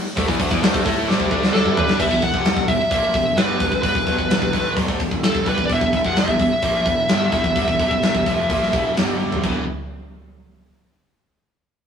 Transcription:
0.16 picked electric bass D2, distorted electric guitar D3 A3, kick, open hi-hat
0.28 picked electric bass E2, distorted electric guitar E3 B3, kick
0.39 picked electric bass D2, distorted electric guitar D3 A3, kick, open hi-hat
0.51 picked electric bass E2, distorted electric guitar E3 B3, kick
0.62 picked electric bass D2, distorted electric guitar D3 A3, snare, open hi-hat
0.74 picked electric bass D2, distorted electric guitar D3 A3, kick
0.84 picked electric bass A2, distorted electric guitar A3 E4 A4, kick, open hi-hat
1.07 picked electric bass D2, distorted electric guitar D3 A3 D4, snare
1.20 kick
1.30 picked electric bass D2, distorted electric guitar D3 A3 D4, kick
1.43 snare
1.52 picked electric bass D2, distorted electric guitar D3 A3 D4, lead electric guitar A4, snare
1.66 mid tom
1.77 lead electric guitar B4, floor tom
1.87 picked electric bass G2, distorted electric guitar G3 D4, snare
1.99 picked electric bass E1, distorted electric guitar E2 B2, lead electric guitar E5, kick, crash
2.10 picked electric bass E1, distorted electric guitar E2 B2, kick, snare
2.22 picked electric bass E1, distorted electric guitar E2 B2, lead electric guitar F#5, kick, open hi-hat
2.33 picked electric bass F1, distorted electric guitar F2 C3 F3, kick
2.45 snare, open hi-hat
2.56 picked electric bass E1, distorted electric guitar E2 B2, kick
2.68 picked electric bass E1, distorted electric guitar E2 B2, lead electric guitar E5, kick, open hi-hat
2.80 muted distorted electric guitar stroke
2.90 picked electric bass A#1, distorted electric guitar A#2 F3 A#3, lead electric guitar E5, kick, open hi-hat
3.14 picked electric bass E1, distorted electric guitar E2 B2, kick, open hi-hat
3.35 picked electric bass G1, distorted electric guitar G2 D3 G3, lead electric guitar B4, snare, open hi-hat
3.60 picked electric bass E1, distorted electric guitar E2 B2, kick, open hi-hat
3.71 picked electric bass E1, distorted electric guitar E2 B2, kick
3.83 picked electric bass G1, distorted electric guitar G2 D3, lead electric guitar B4, kick, open hi-hat
3.95 picked electric bass E1, distorted electric guitar E2 B2, kick
4.07 picked electric bass B1, distorted electric guitar B2 F#3, kick, open hi-hat
4.18 picked electric bass E1, distorted electric guitar E2 B2, kick
4.28 picked electric bass E1, distorted electric guitar E2 B2, snare, open hi-hat
4.42 picked electric bass E1, distorted electric guitar E2 B2, kick
4.53 picked electric bass A1, distorted electric guitar A2 E3 A3, kick, open hi-hat
4.76 picked electric bass B1, distorted electric guitar B2 F#3, kick, open hi-hat
4.88 picked electric bass D2, distorted electric guitar D3 A3, kick
5.00 picked electric bass E1, distorted electric guitar E2 B2, kick, open hi-hat
5.11 picked electric bass E1, distorted electric guitar E2 B2, kick
5.23 lead electric guitar A4, snare, open hi-hat
5.35 picked electric bass E1, distorted electric guitar E2 B2, kick
5.46 picked electric bass C2, distorted electric guitar C3 G3, lead electric guitar B4, kick, open hi-hat
5.58 picked electric bass E1, distorted electric guitar E2 B2, kick
5.65 picked electric bass E1, lead electric guitar D5, open hi-hat
5.70 distorted electric guitar E2 B2, lead electric guitar E5, kick
5.81 picked electric bass E1, distorted electric guitar E2 B2, kick
5.93 picked electric bass E1, distorted electric guitar E2 B2, kick, open hi-hat
6.05 picked electric bass F1, distorted electric guitar F2 C3 F3, lead electric guitar F#5, kick
6.16 lead electric guitar E5, snare, open hi-hat
6.28 picked electric bass E1, distorted electric guitar E2 B2, kick
6.39 picked electric bass E1, distorted electric guitar E2 B2, kick, open hi-hat
6.50 muted picked electric bass stroke, muted distorted electric guitar stroke
6.62 picked electric bass A#1, distorted electric guitar A#2 F3 A#3, kick, open hi-hat
6.86 picked electric bass E1, distorted electric guitar E2 B2, kick, open hi-hat
7.09 picked electric bass G1, distorted electric guitar G2 D3 G3, snare, open hi-hat
7.32 picked electric bass E1, distorted electric guitar E2 B2, kick, open hi-hat
7.44 picked electric bass E1, distorted electric guitar E2 B2, kick
7.56 picked electric bass G1, distorted electric guitar G2 D3, kick, open hi-hat
7.67 picked electric bass E1, distorted electric guitar E2 B2, kick
7.80 picked electric bass B1, distorted electric guitar B2 F#3, kick, open hi-hat
7.91 picked electric bass E1, distorted electric guitar E2 B2, kick
8.03 picked electric bass E1, distorted electric guitar E2 B2, snare, open hi-hat
8.15 picked electric bass E1, distorted electric guitar E2 B2, kick
8.26 picked electric bass F1, distorted electric guitar F2 C3 F3, kick, open hi-hat
8.50 picked electric bass A#1, distorted electric guitar A#2 F3 A#3, kick, open hi-hat
8.63 snare
8.73 picked electric bass E1, distorted electric guitar E2 B2 E3, kick, open hi-hat
8.97 picked electric bass G1, distorted electric guitar G2 D3 G3, snare, open hi-hat
9.20 high tom
9.32 floor tom
9.43 picked electric bass E1, distorted electric guitar E2 B2 E3, kick, crash

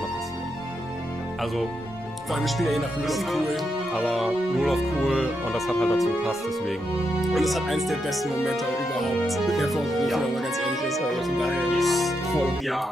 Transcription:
Already playing: double bass section F1, cello section F2, viola section C4 A4, violin section F4 A5 A#5
0.14 viola section A3 F4, violin section A4 F5
0.34 viola section C4 A4, violin section F4 A5
0.55 cello section C3, viola section A3 F4, violin section A4 F5 A5
0.78 viola section C4 A4, violin section F4 A5
0.99 viola section A3 F4, violin section A4 F5
1.20 viola section C4 A4, violin section F4 A5
1.40 cello section A#2, viola section A3 F4, violin section A4 F5
1.62 viola section C4 A4, violin section F4 A5
1.84 cello section A2, viola section A3 F4, violin section A4 F5
2.04 viola section C4 A4, violin section F4 A5
2.24 double bass section A#1, cello section C#3, viola section C#4, violin section F5 A#5
2.46 violin section A#5
2.65 violin section D#5 C#6
2.83 violin section F6
3.03 cello section D#3, viola section D#4, violin section C#6
3.22 cello section F3, viola section F4, violin section A#5
3.40 cello section D#3, viola section D#4, violin section F5
3.59 cello section F#3, viola section F#4, violin section A#5
3.78 cello section F3, viola section F4, violin section C#6
3.98 violin section F6
4.17 cello section F#3, viola section F#4, violin section C#6
4.36 violin section A#5
4.55 double bass section C#2, cello section F3, viola section F4, violin section C#5 F5
4.74 violin section A#5
4.92 cello section D#3, viola section D#4, violin section C#6
5.12 violin section F6
5.30 cello section F3, viola section F4, violin section C#6
5.50 violin section A#5
5.69 violin section F5
5.88 violin section A#5
6.06 cello section G#3, viola section G#4, violin section C#6
6.26 violin section F6
6.43 cello section A#3, viola section A#4, violin section C#6
6.61 violin section A#5
6.79 double bass section D#2, cello section F#3, viola section F#4, violin section C5 D#5 A#5
6.99 violin section F#5
7.18 violin section A#4 A#5
7.37 violin section D#6
7.53 violin section F#5 A#5
7.72 violin section F#5
7.90 cello section G#3, viola section G#4, violin section D#5
8.10 violin section F#5
8.27 cello section A#3, viola section A#4, violin section F5 A#5
8.47 violin section D#6
8.64 cello section C4, viola section C5, violin section A#5
8.83 violin section F#5
8.99 double bass section F#2, cello section A#3, viola section A#4, violin section D#5
9.19 violin section F#5
9.36 cello section G#3, viola section G#4, violin section A#5
9.56 violin section D#6
9.73 cello section A#3, viola section A#4, violin section C#5 A#5
9.92 violin section F#5
10.08 violin section C5 D#5
10.26 violin section F#5
10.43 cello section C#4, viola section C#5, violin section A#5
10.47 violin section A#4
10.61 violin section D#6
10.79 cello section D#4, viola section D#5, violin section A#5
10.97 violin section F#5
11.14 double bass section C#2, cello section F3, viola section F4, violin section C#5 F5 A#5
11.87 violin section A#4
12.22 cello section F#3, viola section F#4

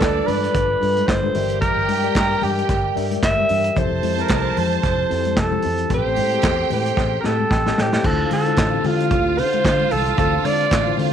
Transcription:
Already playing: tine electric piano G3 D4 F4 A4 B4, string section D4 D5, alto saxophone A4
0.00 fingered electric bass D2, kick, snare, clap, closed hi-hat
0.27 fingered electric bass G2, alto saxophone B4, open hi-hat, muted conga, high conga, low conga
0.44 closed hi-hat
0.54 fingered electric bass G1, kick, closed hi-hat, muted conga
0.81 fingered electric bass G2, tine electric piano G3 D4 F4 A4 B4, open hi-hat, muted conga
0.97 closed hi-hat, high conga
1.07 fingered electric bass G1, alto saxophone C5, kick, snare, clap, closed hi-hat, muted conga
1.23 tine electric piano G3 D4 F4 A4 B4, high conga
1.34 fingered electric bass G1, tine electric piano G3 G4 A#4 D5 E5, string section G4 G5, open hi-hat, muted conga, low conga
1.50 closed hi-hat
1.61 alto saxophone A#4, kick, closed hi-hat, low conga
1.77 fingered electric bass G1
1.88 fingered electric bass G2, open hi-hat, muted conga, high conga
2.03 tine electric piano G3 G4 A#4 D5 G5, closed hi-hat
2.15 fingered electric bass G2, alto saxophone A#4, kick, snare, clap, closed hi-hat
2.42 fingered electric bass G2, alto saxophone G4, open hi-hat, high conga, low conga
2.58 closed hi-hat
2.69 fingered electric bass G1, kick, snare, closed hi-hat
2.95 fingered electric bass G2, tine electric piano G3 G4 A#4 D5 E5, open hi-hat
3.11 closed hi-hat, high conga
3.23 fingered electric bass G1, alto saxophone E5, kick, snare, clap, closed hi-hat
3.38 tine electric piano G3 G4 A#4 D5 E5, high conga
3.49 fingered electric bass G2, open hi-hat, muted conga, low conga
3.64 closed hi-hat
3.76 fingered electric bass F1, tine electric piano F3 C4 E4 G4 A4, string section C5 A5, alto saxophone C5, kick, closed hi-hat, low conga
3.91 fingered electric bass F1
4.03 fingered electric bass F2, open hi-hat, high conga
4.17 tine electric piano F3 C4 E4 G4 C5, closed hi-hat
4.21 alto saxophone A#4
4.28 fingered electric bass C2, kick, snare, clap, closed hi-hat, muted conga
4.57 fingered electric bass F2, alto saxophone C5, open hi-hat, muted conga, high conga, low conga
4.72 closed hi-hat
4.83 fingered electric bass F1, kick, snare, closed hi-hat
5.09 fingered electric bass F2, tine electric piano F3 C4 E4 G4 A4, open hi-hat, muted conga
5.25 closed hi-hat, high conga
5.37 fingered electric bass F1, kick, snare, clap, closed hi-hat
5.41 alto saxophone A4
5.51 tine electric piano F3 C4 E4 G4 C5, high conga
5.62 fingered electric bass F2, open hi-hat, muted conga, low conga
5.78 closed hi-hat
5.89 fingered electric bass A1, tine electric piano C4 G4 A4, string section G4 G5, kick, closed hi-hat, muted conga, low conga
5.94 alto saxophone C5
6.06 fingered electric bass A1
6.16 fingered electric bass A2, open hi-hat, high conga
6.31 tine electric piano C4 G4 G#4, closed hi-hat
6.39 tine electric piano A4, closed hi-hat
6.43 fingered electric bass E2, kick, snare, clap
6.70 fingered electric bass A2, alto saxophone C5, open hi-hat, high conga, low conga
6.86 closed hi-hat
6.97 fingered electric bass A1, kick, snare, muted conga
7.21 tine electric piano C4 G4, alto saxophone A#4, snare, muted conga
7.25 fingered electric bass A2, tine electric piano A4, alto saxophone A4
7.40 high conga
7.51 fingered electric bass A1, tine electric piano G5, kick, snare, muted conga
7.66 tine electric piano C4 G4 A4, snare, high conga
7.78 fingered electric bass A2, alto saxophone G4, tine electric piano C5, snare, low conga
7.93 snare
8.03 fingered electric bass D2, tine electric piano D3 D4 E4 F4 C5, string section F4 F5, alto saxophone A4, kick, crash, low conga
8.30 fingered electric bass D3, alto saxophone A4, open hi-hat, high conga
8.46 tine electric piano D3 D4 E4 F4 C5, closed hi-hat
8.56 fingered electric bass A1, kick, snare, clap, closed hi-hat, muted conga
8.72 tine electric piano D3 C4 D4 F4 G4
8.80 tine electric piano A4
8.84 fingered electric bass D3, alto saxophone F4, open hi-hat, muted conga, high conga, low conga
9.00 closed hi-hat
9.11 fingered electric bass D2, kick, closed hi-hat
9.38 fingered electric bass D3, alto saxophone C5, open hi-hat
9.53 closed hi-hat, high conga
9.64 fingered electric bass D3, kick, snare, clap, closed hi-hat, muted conga
9.80 high conga
9.91 fingered electric bass C2, alto saxophone A4, open hi-hat, low conga
10.06 closed hi-hat
10.17 fingered electric bass D2, tine electric piano D3 C4 D4 F4 C5, alto saxophone A4, kick, closed hi-hat, muted conga, low conga
10.45 fingered electric bass D3, alto saxophone D5, open hi-hat, high conga
10.61 closed hi-hat
10.71 fingered electric bass A1, kick, snare, clap, closed hi-hat
10.86 tine electric piano D3 D4 E4 F4 C5
10.97 tine electric piano D3 C4 D4 F4 C5, fingered electric bass D3, open hi-hat, muted conga, high conga, low conga

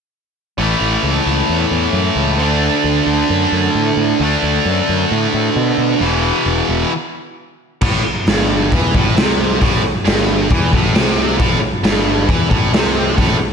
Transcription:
0.58 picked electric bass A1, distorted electric guitar A2 E3
0.62 distorted electric guitar A3
0.81 picked electric bass A1
1.03 picked electric bass C#2
1.26 picked electric bass C#2
1.49 picked electric bass E2
1.71 picked electric bass E2
1.93 picked electric bass F#2
2.16 picked electric bass C#2
2.38 picked electric bass D2, distorted electric guitar D3 A3
2.44 distorted electric guitar D4
2.84 picked electric bass D2
3.07 picked electric bass D2
3.30 picked electric bass F#2
3.52 picked electric bass F#2
3.75 picked electric bass A2
3.97 picked electric bass A2
4.20 picked electric bass D2, distorted electric guitar D3 A3
4.24 distorted electric guitar D4
4.43 picked electric bass D2
4.65 picked electric bass F#2
4.89 picked electric bass F#2
5.11 picked electric bass A2
5.34 picked electric bass A2
5.56 picked electric bass B2
5.78 picked electric bass B2
6.00 picked electric bass E1, distorted electric guitar E2 B2 E3
6.46 picked electric bass E1
6.69 picked electric bass E1
7.81 picked electric bass A1, distorted electric guitar A2, kick, crash
8.04 muted distorted electric guitar stroke
8.27 picked electric bass G1, distorted electric guitar G2, snare, open hi-hat
8.72 picked electric bass E2, distorted electric guitar E3, kick, open hi-hat
8.95 picked electric bass A1, distorted electric guitar A2, kick
9.17 picked electric bass C2, distorted electric guitar C3, snare, open hi-hat
9.60 picked electric bass A1, distorted electric guitar A2, kick, open hi-hat
9.84 muted distorted electric guitar stroke, muted picked electric bass stroke
10.05 picked electric bass G1, distorted electric guitar G2, snare, open hi-hat
10.50 picked electric bass E2, distorted electric guitar E3, kick, open hi-hat
10.73 picked electric bass A1, distorted electric guitar A2, kick
10.94 picked electric bass C2, distorted electric guitar C3, snare, open hi-hat
11.39 picked electric bass A1, distorted electric guitar A2, kick, open hi-hat
11.61 muted distorted electric guitar stroke, muted picked electric bass stroke
11.83 picked electric bass G1, distorted electric guitar G2, snare, open hi-hat
12.29 picked electric bass E2, distorted electric guitar E3, kick, open hi-hat
12.50 picked electric bass A1, distorted electric guitar A2, kick
12.73 picked electric bass C2, distorted electric guitar C3, snare, open hi-hat
13.17 picked electric bass A1, distorted electric guitar A2, kick, open hi-hat
13.39 muted distorted electric guitar stroke, muted picked electric bass stroke

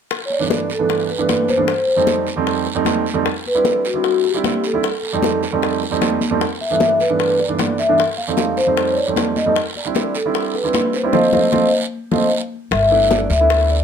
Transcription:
0.11 high bongo, high conga, long guiro
0.26 vibraphone C#5
0.30 vibraphone D5, high conga
0.39 grand piano G2 E3 A3 B3 D4
0.50 high bongo, high conga, short guiro
0.70 vibraphone A4, high bongo, high conga, short guiro
0.79 grand piano G2 E3 A3 B3 D4
0.89 high bongo, high conga, long guiro
1.10 vibraphone B4, high bongo, high conga
1.18 grand piano G2 E3 A3 B3 D4
1.29 high bongo, low bongo, high conga, short guiro
1.48 vibraphone C5, high bongo, high conga, short guiro
1.57 grand piano G2 E3 A3 B3 D4
1.68 high bongo, high conga, long guiro
1.88 high conga
1.96 grand piano F2 G3 A3 C4 D#4
2.07 high bongo, high conga, short guiro
2.26 high bongo, high conga, short guiro
2.36 grand piano F2 G3 A3 C4 D#4
2.47 high bongo, high conga, long guiro
2.66 high bongo, high conga
2.75 grand piano F2 G3 A3 C4 D#4
2.85 high bongo, low bongo, high conga, short guiro
3.06 short guiro
3.14 grand piano F2 G3 A3 C4 D#4
3.25 high bongo, high conga, long guiro
3.46 vibraphone B4, high conga
3.55 grand piano G3 C4 D4 E4
3.65 high bongo, high conga, short guiro
3.85 vibraphone F#4, high bongo, high conga, short guiro
3.94 grand piano G3 C4 D4 E4
4.04 high bongo, high conga, long guiro
4.24 vibraphone G4, high bongo, high conga
4.34 grand piano G3 C4 D4 E4
4.44 high bongo, low bongo, high conga, short guiro
4.64 vibraphone A4, high bongo, short guiro
4.74 grand piano G3 C4 D4 E4
4.83 high bongo, high conga, long guiro
5.03 high conga
5.13 grand piano F2 G3 A3 C4 D#4
5.22 high bongo, high conga, short guiro
5.43 high bongo, high conga, short guiro
5.53 grand piano F2 G3 A3 C4 D#4
5.62 high bongo, high conga, long guiro
5.81 high bongo, high conga
5.91 grand piano F2 G3 A3 C4 D#4
6.01 high bongo, low bongo, high conga, short guiro
6.21 high conga, short guiro
6.31 grand piano F2 G3 A3 C4 D#4
6.41 high bongo, high conga, long guiro
6.61 vibraphone E5, high conga
6.70 grand piano G2 E3 A3 B3 D4
6.80 high bongo, high conga, short guiro
7.00 vibraphone B4, high bongo, high conga, short guiro
7.09 grand piano G2 E3 A3 B3 D4
7.19 high bongo, high conga, long guiro
7.39 vibraphone D5, high bongo, high conga
7.48 grand piano G2 E3 A3 B3 D4
7.59 high bongo, low bongo, high conga, short guiro
7.78 vibraphone E5, high bongo, short guiro
7.89 grand piano G2 E3 A3 B3 D4
7.98 high bongo, high conga, long guiro
8.17 vibraphone F5, high conga
8.28 grand piano F2 G3 A3 C4 D#4
8.37 high bongo, high conga, short guiro
8.57 vibraphone C5, high bongo, high conga, short guiro
8.67 grand piano F2 G3 A3 C4 D#4
8.76 high bongo, high conga, long guiro
8.91 vibraphone C#5
8.97 vibraphone D5, high bongo, high conga
9.07 grand piano F2 G3 A3 C4 D#4
9.16 high bongo, low bongo, high conga, short guiro
9.36 vibraphone D#5, high conga, short guiro
9.46 grand piano F2 G3 A3 C4 D#4
9.56 high bongo, high conga, long guiro
9.76 vibraphone D5, high conga
9.85 grand piano G3 C4 D4 E4
9.95 high bongo, high conga, short guiro
10.15 vibraphone A4, high bongo, high conga, short guiro
10.26 grand piano G3 C4 D4 E4
10.34 high bongo, high conga, long guiro
10.54 vibraphone B4, high bongo, high conga
10.64 grand piano G3 C4 D4 E4
10.73 high bongo, low bongo, high conga, short guiro
10.88 vibraphone B4
10.93 vibraphone C5, high bongo, short guiro
11.03 grand piano G3 C4 D4 E4
11.13 grand piano F3 A3 C4, vibraphone C5 D#5 F5, low bongo, high conga, long guiro
11.33 grand piano F3 A3 C4, vibraphone C5 D#5 F5, low bongo, high conga, long guiro
11.52 grand piano F3 A3 C4, vibraphone C5 D#5 F5, low bongo, high conga, long guiro
12.11 grand piano F3 A3 C4, vibraphone C5 D#5 F5, low bongo, high conga, long guiro
12.71 upright bass G1, vibraphone E5, high bongo, high conga, long guiro
12.90 grand piano A3 B3 D4 E4, high conga
13.11 vibraphone D5, high bongo, high conga, short guiro
13.30 upright bass D2, vibraphone E5, high bongo, high conga, short guiro
13.40 grand piano A3 B3 D4 E4
13.50 high bongo, high conga, long guiro
13.70 vibraphone D5, high bongo, high conga

